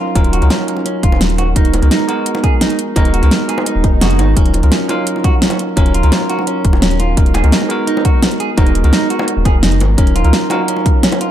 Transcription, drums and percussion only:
0.15 kick, closed hi-hat, high bongo
0.24 closed hi-hat
0.33 closed hi-hat
0.42 closed hi-hat
0.50 snare, closed hi-hat, high bongo
0.68 closed hi-hat
0.77 high bongo
0.86 closed hi-hat
1.03 kick, closed hi-hat
1.12 high bongo
1.21 snare, closed hi-hat
1.30 closed hi-hat
1.38 closed hi-hat, high bongo
1.56 kick, closed hi-hat
1.65 closed hi-hat
1.74 closed hi-hat, high bongo
1.82 closed hi-hat
1.91 snare, closed hi-hat
2.00 high bongo
2.09 closed hi-hat
2.26 closed hi-hat
2.35 high bongo
2.44 kick, closed hi-hat
2.61 snare, closed hi-hat, high bongo
2.70 closed hi-hat
2.79 closed hi-hat
2.96 kick, closed hi-hat, high bongo
3.05 closed hi-hat
3.14 closed hi-hat
3.23 closed hi-hat, high bongo
3.31 snare, closed hi-hat
3.49 closed hi-hat
3.58 high bongo
3.66 closed hi-hat
3.84 kick, closed hi-hat, high bongo
4.01 snare, closed hi-hat
4.10 closed hi-hat
4.19 closed hi-hat, high bongo
4.37 kick, closed hi-hat
4.46 closed hi-hat
4.54 closed hi-hat, high bongo
4.63 closed hi-hat
4.72 snare, closed hi-hat
4.89 closed hi-hat, high bongo
5.07 closed hi-hat
5.16 high bongo
5.24 kick, closed hi-hat
5.42 snare, closed hi-hat
5.50 closed hi-hat, high bongo
5.59 closed hi-hat
5.77 kick, closed hi-hat, high bongo
5.86 closed hi-hat
5.94 closed hi-hat
6.03 closed hi-hat
6.12 snare, closed hi-hat, high bongo
6.30 closed hi-hat
6.39 high bongo
6.47 closed hi-hat
6.65 kick, closed hi-hat
6.73 high bongo
6.82 snare, closed hi-hat
6.91 closed hi-hat
6.99 closed hi-hat, high bongo
7.17 kick, closed hi-hat
7.26 closed hi-hat
7.34 closed hi-hat, high bongo
7.44 closed hi-hat
7.52 snare, closed hi-hat
7.61 high bongo
7.70 closed hi-hat
7.87 closed hi-hat
7.97 high bongo
8.05 kick, closed hi-hat
8.23 snare, closed hi-hat, high bongo
8.31 closed hi-hat
8.40 closed hi-hat
8.58 kick, closed hi-hat, high bongo
8.67 closed hi-hat
8.75 closed hi-hat
8.84 closed hi-hat, high bongo
8.93 snare, closed hi-hat
9.10 closed hi-hat
9.19 high bongo
9.28 closed hi-hat
9.45 kick, closed hi-hat, high bongo
9.63 snare, closed hi-hat
9.72 closed hi-hat
9.80 closed hi-hat, high bongo
9.98 kick, closed hi-hat
10.07 closed hi-hat
10.16 closed hi-hat, high bongo
10.24 closed hi-hat
10.33 snare, closed hi-hat
10.50 closed hi-hat, high bongo
10.68 closed hi-hat
10.76 high bongo
10.86 kick, closed hi-hat
11.03 snare, closed hi-hat
11.12 closed hi-hat, high bongo
11.21 closed hi-hat

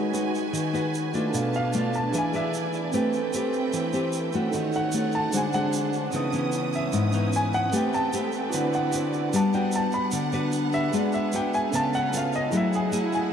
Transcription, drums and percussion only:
0.14 shaker
0.35 shaker
0.54 shaker
0.74 shaker
0.94 shaker
1.14 shaker
1.34 shaker
1.54 shaker
1.73 shaker
1.93 shaker
2.14 shaker
2.34 shaker
2.54 shaker
2.73 shaker
2.93 shaker
3.13 shaker
3.33 shaker
3.53 shaker
3.73 shaker
3.93 shaker
4.13 shaker
4.33 shaker
4.53 shaker
4.73 shaker
4.92 shaker
5.12 shaker
5.33 shaker
5.53 shaker
5.73 shaker
5.93 shaker
6.12 shaker
6.33 shaker
6.52 shaker
6.73 shaker
6.93 shaker
7.12 shaker
7.33 shaker
7.53 shaker
7.73 shaker
7.93 shaker
8.13 shaker
8.32 shaker
8.53 shaker
8.73 shaker
8.92 shaker
9.13 shaker
9.33 shaker
9.53 shaker
9.72 shaker
9.92 shaker
10.12 shaker
10.32 shaker
10.52 shaker
10.73 shaker
10.93 shaker
11.12 shaker
11.32 shaker
11.54 shaker
11.73 shaker
11.94 shaker
12.13 shaker
12.33 shaker
12.52 shaker
12.73 shaker
12.92 shaker
13.13 shaker

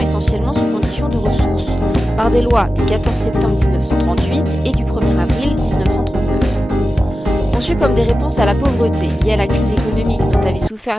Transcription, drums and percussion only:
0.00 open hi-hat
0.28 kick, closed hi-hat, muted conga
0.56 open hi-hat, low conga
0.82 kick, snare, closed hi-hat, tambourine, high conga
1.11 open hi-hat, high conga
1.25 high conga
1.39 kick, closed hi-hat, muted conga
1.67 open hi-hat, muted conga
1.94 kick, snare, closed hi-hat, tambourine, high conga
2.23 open hi-hat
2.51 kick, closed hi-hat, muted conga
2.79 open hi-hat, low conga
3.05 kick, snare, closed hi-hat, tambourine, high conga
3.33 open hi-hat, high conga
3.48 high conga
3.61 kick, closed hi-hat, muted conga
3.89 open hi-hat, muted conga
4.17 kick, snare, closed hi-hat, tambourine, high conga
4.46 open hi-hat
4.74 kick, closed hi-hat, muted conga
5.02 open hi-hat, low conga
5.29 kick, snare, closed hi-hat, tambourine, high conga
5.57 open hi-hat, high conga
5.72 high conga
5.85 kick, closed hi-hat, muted conga
6.14 open hi-hat
6.41 kick, snare, closed hi-hat, tambourine, high conga
6.69 open hi-hat
6.98 kick, closed hi-hat, muted conga
7.25 open hi-hat, low conga
7.53 kick, snare, closed hi-hat, tambourine, high conga
7.81 open hi-hat
7.96 high conga
8.09 kick, closed hi-hat, muted conga
8.37 open hi-hat, muted conga
8.65 kick, snare, closed hi-hat, tambourine, high conga
8.93 open hi-hat
9.08 snare
9.21 kick, closed hi-hat, muted conga
9.50 open hi-hat, low conga
9.77 kick, snare, closed hi-hat, tambourine, high conga
10.05 open hi-hat, high conga
10.20 high conga
10.33 kick, closed hi-hat, muted conga
10.62 open hi-hat, muted conga

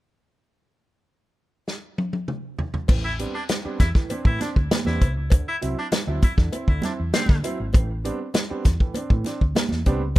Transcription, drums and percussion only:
1.68 snare
1.98 high tom
2.13 high tom
2.28 mid tom
2.59 floor tom
2.74 floor tom
2.88 kick, crash, cowbell, muted conga
3.19 closed hi-hat
3.49 snare, closed hi-hat, cowbell, high conga
3.80 kick, snare, closed hi-hat, muted conga
3.95 kick, snare
4.10 closed hi-hat, cowbell, muted conga
4.25 kick
4.41 snare, closed hi-hat, muted conga
4.56 kick
4.71 snare, closed hi-hat, cowbell, high conga
4.85 snare, high conga
5.01 kick, closed hi-hat, cowbell
5.30 kick, closed hi-hat, cowbell
5.62 closed hi-hat
5.92 snare, closed hi-hat, cowbell, high conga
6.22 kick, closed hi-hat, muted conga
6.38 kick, snare
6.53 closed hi-hat, cowbell, muted conga
6.68 kick
6.82 snare, closed hi-hat, muted conga, low conga
7.13 snare, closed hi-hat, cowbell, high conga
7.26 kick, snare, high conga
7.44 closed hi-hat, cowbell
7.73 kick, closed hi-hat, cowbell, muted conga
8.05 closed hi-hat
8.34 snare, closed hi-hat, cowbell, high conga
8.65 kick, snare, closed hi-hat, muted conga
8.80 kick
8.94 closed hi-hat, cowbell, muted conga
9.10 kick
9.24 snare, closed hi-hat, muted conga
9.41 kick
9.55 snare, closed hi-hat, cowbell, high conga
9.69 snare, high conga
9.86 kick, closed hi-hat, cowbell

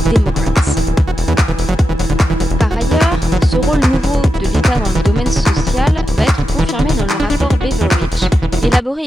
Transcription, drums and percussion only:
0.06 closed hi-hat
0.16 kick, closed hi-hat
0.36 open hi-hat
0.46 closed hi-hat
0.57 kick, clap, closed hi-hat
0.77 open hi-hat
0.87 closed hi-hat
0.97 kick, closed hi-hat
1.18 open hi-hat
1.28 closed hi-hat
1.38 kick, clap, closed hi-hat
1.48 closed hi-hat
1.59 open hi-hat
1.69 closed hi-hat
1.79 kick, closed hi-hat
1.99 open hi-hat
2.10 closed hi-hat
2.20 kick, clap, closed hi-hat
2.40 open hi-hat
2.50 closed hi-hat
2.61 kick, closed hi-hat
2.81 open hi-hat
2.91 open hi-hat
3.01 kick, clap, closed hi-hat
3.12 closed hi-hat
3.22 open hi-hat
3.32 closed hi-hat
3.42 kick, closed hi-hat
3.63 open hi-hat
3.73 closed hi-hat
3.83 kick, clap, closed hi-hat
4.03 open hi-hat
4.14 closed hi-hat
4.24 kick, closed hi-hat
4.44 open hi-hat
4.54 closed hi-hat
4.65 kick, clap, closed hi-hat
4.75 closed hi-hat
4.85 open hi-hat
4.95 closed hi-hat
5.06 kick, closed hi-hat
5.26 open hi-hat
5.36 closed hi-hat
5.46 kick, clap, closed hi-hat
5.67 open hi-hat
5.77 closed hi-hat
5.87 kick, closed hi-hat
6.08 open hi-hat
6.18 open hi-hat
6.28 kick, clap, closed hi-hat
6.38 closed hi-hat
6.48 open hi-hat
6.59 closed hi-hat
6.69 closed hi-hat
6.79 closed hi-hat
6.89 open hi-hat
6.99 closed hi-hat
7.10 clap, closed hi-hat
7.20 closed hi-hat
7.30 open hi-hat
7.40 closed hi-hat
7.50 kick, closed hi-hat
7.71 open hi-hat
7.81 closed hi-hat
7.91 kick, clap, closed hi-hat
8.01 closed hi-hat
8.12 open hi-hat
8.22 closed hi-hat
8.32 kick, closed hi-hat
8.52 open hi-hat
8.63 closed hi-hat
8.73 kick, clap, closed hi-hat

